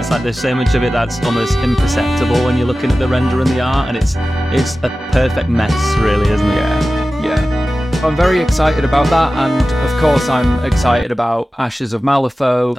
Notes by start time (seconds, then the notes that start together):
Already playing: A1 G3 B3 C4 E4
0.11 snare, closed hi-hat
0.37 G3 B3 C4 F#4
0.51 G3 B3 C4 F#4
0.66 A1, kick, closed hi-hat
1.07 G3 B3 C4 F#5
1.22 G4, snare, closed hi-hat
1.36 muted fingered electric bass stroke
1.50 F#1, kick
1.78 E1 G3 B3 D4 F#4, kick, closed hi-hat
1.91 G3 B3 D4 F#4
2.06 E1
2.34 snare, closed hi-hat
2.49 snare
2.64 D4
2.75 G3 B3 D4 E4
2.90 E1, kick, closed hi-hat
3.02 G3 B3 D4 F#4
3.20 G3
3.45 G3 B3 D4 F#4, snare, closed hi-hat
3.74 kick, snare
4.01 E1, kick, closed hi-hat
4.14 G3 B3 D4 F#4
4.57 snare, closed hi-hat
4.72 snare
4.84 G3 B3 D4 F#4
4.99 G3 B3 D4 F#4
5.13 E1, kick, closed hi-hat
5.41 E2
5.54 G3 B3 D4 F#5
5.69 D2 G4, snare, closed hi-hat
5.97 B1, kick
6.24 B1 A3 B3 D#4 F#4, kick, closed hi-hat
6.38 A3 B3 D#4 A4
6.53 B1
6.81 snare, closed hi-hat
6.95 snare
7.12 D#4
7.22 A3 B3 D#4 A4
7.37 B1, kick, closed hi-hat
7.51 A3 B3 D#4 F#4
7.67 B3
7.92 A3 B3 D#4 F#4, snare, closed hi-hat
8.21 A4, kick
8.37 B3
8.48 B1 D#4, kick, closed hi-hat
8.62 A3 B3 D#4 F#4 A4
8.79 B3
8.93 D#4
9.04 A4, snare, closed hi-hat
9.21 B3
9.31 A3 B3 D#4 F#4
9.45 A3 B3 D#4 A4
9.60 B1 B3, kick, closed hi-hat
10.01 A3 B3 D#4 F#4
10.16 snare, closed hi-hat
10.30 muted fingered electric bass stroke
10.44 D#2, kick
10.71 E2 G3 B3 D4 F#4, kick, closed hi-hat
10.85 G3 B3 D4 F#4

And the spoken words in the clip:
it's like there's so much of it that's almost imperceptible when you're looking at the render and the art, and it's it's a perfect mess, really, isn't it? Yeah, yeah. I'm very excited about that, and of course, I'm excited about Ashes of Malifaux.